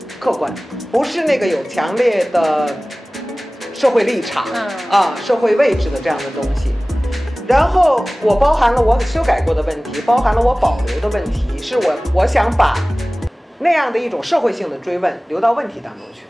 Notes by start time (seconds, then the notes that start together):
Already playing: F#3 G#3 A#3 B3 D#4, riser
0.01 closed hi-hat, shaker
0.10 clap, closed hi-hat, shaker
0.24 D#4 F#4, shaker
0.33 open hi-hat, shaker
0.48 F#3 G#3 A#3 B3 D#4, cross-stick, closed hi-hat, shaker
0.57 clap, closed hi-hat, shaker
0.71 F#3 G#3 A#3 B3 D#4, shaker
0.80 open hi-hat, shaker
0.94 cross-stick, open hi-hat, shaker
1.04 clap, closed hi-hat, shaker
1.18 closed hi-hat, shaker
1.27 F#3 G#3 A#3 B3 F4, open hi-hat, shaker
1.41 F#3 G#3 A#3 B3 F4, closed hi-hat, shaker
1.50 clap, closed hi-hat, shaker
1.65 A#4 C#5, shaker
1.74 A3 B3 C#4 D4 F#4, open hi-hat, shaker
1.88 closed hi-hat, shaker
1.97 A4 C#5, clap, closed hi-hat, shaker
2.12 shaker
2.21 clap, open hi-hat, shaker
2.35 A3 B3 C#4 D4 F#4, closed hi-hat, shaker
2.44 clap, closed hi-hat, shaker
2.58 A3 B3 C#4 D4 F#4, shaker
2.68 C#5 E5, clap, open hi-hat, shaker
2.82 shaker
2.91 clap, closed hi-hat, shaker
3.05 closed hi-hat, shaker
3.14 A3 B3 C#4 D4 G#4, clap, open hi-hat, shaker
3.29 A3 B3 C#4 D4 G#4 A4 C#5, open hi-hat, shaker
3.38 clap, closed hi-hat, shaker
3.52 shaker
3.61 E4 F#4 G#4 A4 B4 C#5, clap, open hi-hat, shaker
3.76 closed hi-hat, shaker
3.85 clap, closed hi-hat, shaker
3.99 E4 G#4, clap, shaker
4.08 clap, open hi-hat, shaker
4.23 E4 F#4 G#4 A4 C#5, clap, closed hi-hat, shaker
4.32 clap, closed hi-hat, shaker
4.46 E4 F#4 G#4 A4 C#5, clap, shaker
4.55 clap, open hi-hat, shaker
4.69 clap, open hi-hat, shaker
4.78 clap, closed hi-hat, swell, shaker
4.93 clap, closed hi-hat, shaker
5.02 E4 F#4 G#4 A4 D#5, clap, open hi-hat, shaker
5.16 E4 F#4 G#4 A4 D#5, clap, closed hi-hat, shaker
5.49 B3 C#4 D#4 E4 G#4
5.72 C#2 B3 C#4 D#4 E4 G#4 B4, kick, closed hi-hat, downlifter, shaker
5.87 shaker
5.96 open hi-hat, shaker
6.10 B3 C#4 D#4 E4 G#4, cross-stick, closed hi-hat, shaker
6.19 clap, closed hi-hat, shaker
6.34 B3 C#4 D#4 E4 G#4, shaker
6.42 G#1 B4 D#5, open hi-hat, shaker
6.57 kick, cross-stick, shaker
6.66 closed hi-hat, shaker
6.81 shaker
6.89 C#2 B3 C#4 D#4 E4 B4, kick, open hi-hat, shaker
7.04 B3 C#4 D#4 E4 G#4 B4, open hi-hat, shaker
7.13 clap, closed hi-hat, shaker
7.27 cross-stick, shaker
7.36 F#3 G#3 A#3 B3 D#4 F#4 A#4, open hi-hat, shaker
7.51 G#1, closed hi-hat, shaker
7.60 G#1, kick, closed hi-hat, shaker
7.74 D#4 F#4, shaker
7.83 open hi-hat, shaker
7.98 F#3 G#3 A#3 B3 D#4, cross-stick, closed hi-hat, shaker
8.07 clap, closed hi-hat, shaker
8.21 F#3 G#3 A#3 B3 D#4, shaker
8.30 D#1, open hi-hat, shaker
8.45 cross-stick, open hi-hat, shaker
8.54 closed hi-hat, shaker
8.68 shaker
8.77 G#1 F#3 G#3 A#3 B3 F4, kick, open hi-hat, shaker
8.91 F#3 G#3 A#3 B3 F4, cross-stick, closed hi-hat, shaker
9.00 clap, closed hi-hat, shaker
9.15 A#4 C#5, kick, shaker
9.24 A3 B3 C#4 D4 F#4, clap, open hi-hat, shaker
9.38 D#2, closed hi-hat, shaker
9.47 B1 A4 C#5, kick, closed hi-hat, shaker
9.62 shaker
9.71 open hi-hat, shaker
9.85 A3 B3 C#4 D4 F#4, cross-stick, closed hi-hat, shaker
9.94 clap, closed hi-hat, shaker
10.09 A3 B3 C#4 D4 F#4, shaker
10.17 F#1 C#5 E5, open hi-hat, shaker
10.32 kick, cross-stick, shaker
10.41 closed hi-hat, shaker
10.56 shaker
10.64 B1 A3 B3 C#4 D4 G#4, kick, open hi-hat, shaker
10.79 A3 B3 C#4 D4 G#4 A4 C#5, open hi-hat, shaker
10.88 clap, closed hi-hat, shaker
11.03 cross-stick, shaker
11.11 E4 F#4 G#4 A4 B4 C#5, open hi-hat, shaker
11.26 F#1, closed hi-hat, shaker
11.35 F#1, kick, closed hi-hat, shaker
11.49 E4 G#4, shaker
11.58 open hi-hat, shaker
11.73 E4 F#4 G#4 A4 C#5, cross-stick, closed hi-hat, shaker
11.82 clap, closed hi-hat, shaker
11.96 E4 F#4 G#4 A4 C#5, shaker
12.05 C#2, open hi-hat, shaker
12.20 cross-stick, open hi-hat, shaker
12.29 closed hi-hat, shaker
12.43 shaker
12.52 F#2, kick, open hi-hat, shaker
12.66 cross-stick, closed hi-hat, shaker
12.75 F#2 E4 F#4 G#4 A4 D#5, clap, closed hi-hat, shaker
12.90 A3 F#4, kick, shaker
12.99 E4 F#4 G#4 A4 C#5, clap, open hi-hat, shaker
13.13 closed hi-hat, shaker
13.22 C#2 G#4 B4, kick, closed hi-hat, shaker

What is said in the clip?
客观，不是那个有强烈的。社会立场，啊，社会位置的这样的东西，然后我包含了我修改过的问题，包含了我保留的问题，是我我想把那样的一种社会性的追问留到问题当中去。